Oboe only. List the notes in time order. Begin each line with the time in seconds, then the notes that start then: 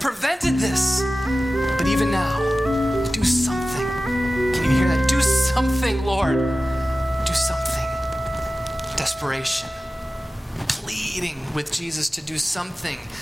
0.72 F#4
0.99 G4
1.27 B4
1.56 C5
1.83 C#5
2.38 D5
2.65 E5
3.50 F#4
3.78 G4
4.06 B4
4.65 C5
6.23 E5